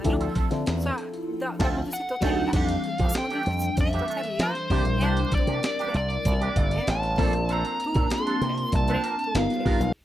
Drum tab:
CC |----------x---x-|x---------------|----------------|----------------|
HH |xxxxxxxx--------|xxxxxxxxxxxxxxox|xxxxxxxxxxxxxxox|xxxxxxxxxxxxxxox|
SD |---oo-----o---o-|----o-------oo--|----o-------oo--|----o-------oo--|
BD |o-o-------o---o-|o--o----o-----o-|--o-----o-o---o-|---o----o-----o-|